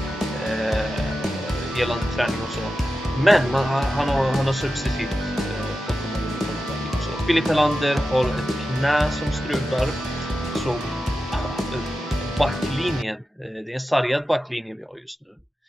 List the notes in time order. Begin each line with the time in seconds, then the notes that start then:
Already playing: D2 D3 F#3 A3 D4 F#4
0.07 F#6
0.20 D2 D3 F#3 A3 D4 F#4, snare, crash
0.45 D2 D3 F#3 A3 D4 F#4 A6, crash
0.71 D2 D3 F#3 A3 D4 F#4, kick, crash
0.97 D2, kick, crash
1.11 F#6
1.23 F#2 D3 F#3 A3 D4 F#4, snare, crash
1.48 E1 E3 B3 E4 G4 E6, kick, crash
1.72 E3 D6, crash
1.76 E1 B3 E4 G4
2.02 E1, kick, crash
2.25 E1 E3 B3 C#6, snare, crash
2.29 E4 G4
2.52 A1 E3 B3 E4 G4, crash
2.64 B5
2.76 E1 E3 B3 E4 B5, kick, crash
2.80 G4
3.03 E1 D6, kick, crash
3.30 F#1 E3 B3 E4 G4 E6, snare, crash
3.54 E3 B3 F#6, crash
3.59 E4 G4
3.79 G1 G3 B3 D4 G6, kick, crash
3.85 G4
4.08 G1, kick, crash
4.17 A6
4.34 G1 G3 B3 D4 G4, snare, crash
4.58 G1 G3 B3 G6, crash
4.62 D4 G4
4.85 G1 G3 B3 D4 G4, kick, crash
5.11 G1, kick, crash
5.21 F#6
5.37 G#1 G3 B3 D4 G4, snare, crash
5.60 G3 D6, crash
5.65 B3 D4 G4
5.86 A1 A3 B3 E4 E6, kick, crash
5.91 A4
6.12 A1 E6, kick, crash
6.28 snare
6.40 A1 A3 B3 E4, snare, crash
6.45 A4
6.66 D2 A3 B3 D6, crash
6.70 E4 A4
6.90 A1 C#6, kick, crash
6.94 A3 B3 E4 A4
7.16 A1 B5, kick, crash
7.45 A1 A3 B3 E4 A4, snare, crash
7.67 D6
7.71 A3 B3 E4 A4, crash
7.94 D2 D3 F#3 D4 E6, kick, crash
7.99 A3 A4
8.23 D2, kick, crash
8.33 F#6, snare
8.48 D2 D3 F#3 A3 D4 A4, snare, crash
8.73 D2 D3 F#3 A3 D4 A4 A6, crash
9.00 D2 D3 F#3 A3 D4 A4, kick, crash
9.27 D2, kick, crash
9.34 F#6 G6
9.51 D#2 D3 F#3 A3 D4 A4, snare, crash
9.75 E1 E3 B3 E6, kick
9.79 E4 G4, crash
10.00 E1 E3 B3 G4 D6
10.04 E4, crash
10.26 E1 D6, kick, crash
10.43 snare
10.53 E1 E3 B3 C#6, snare, crash
10.58 E4 G4
10.81 A1 E3 B3 E4 G4, crash
10.92 B5
11.05 E1 E3 B3 E4 B5, kick, crash
11.10 G4
11.31 E1 D6, kick, crash
11.58 F#1 E3 B3 E4 G4, snare, crash
11.81 E3 B3 E4 G4 D6
11.86 crash
12.07 G3 B3 D4 E6
12.11 G1 G4, kick, crash
12.37 G1, kick, crash
12.47 F#6, snare
12.62 G1 G3 B3 D4 G4, snare, crash
12.83 A6
12.88 G1 G3 B3 D4 G4, crash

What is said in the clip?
eh, gällande träning och så. Men man, han, har, han har successivt eh, fått komma in i full träning och så. Filip Helander har ett knä som strular. Så backlinjen, eh, det är en sargad backlinje vi har just nu.